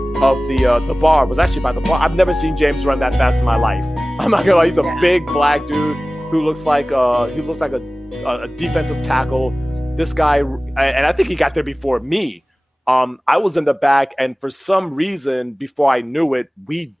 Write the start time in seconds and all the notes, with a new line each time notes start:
Already playing: G#1 G#2 F3 G#3 C#4 F4 G#4 C#6
0.14 G#3 C#4 F4 G#4 B5, closed hi-hat
0.57 F#1 F#3 C#4 F#4 A#4 A#5, kick, closed hi-hat
1.00 closed hi-hat
1.42 F#3 C#4 F#4 A#4, kick, closed hi-hat
1.84 F#3 C#4 F#4 A#4 A#5, snare, closed hi-hat
2.27 G#5, closed hi-hat
2.69 C#4 F#4 A#4, closed hi-hat
3.11 B1 B2 D#3 F#3 B3 D#4 B4 F#5
3.54 G#5
3.96 F#3 B3 D#4 B4 A#5
4.40 B2 D#3 F#3 B3 D#4 B4
4.83 B5
5.27 F#3 B3 D#4 B4 C#6
5.72 G#1 G#2 D#3 F#3 B3 D#4 B4 B5
6.64 F#3 B3 D#4 B4
7.13 G#2 D#3 F#3 B3 D#4 B4
8.11 F#3 B3 D#4 B4
8.58 B2
8.62 B1 D#3 F#3 F#5
8.68 B3 D#4
8.74 B4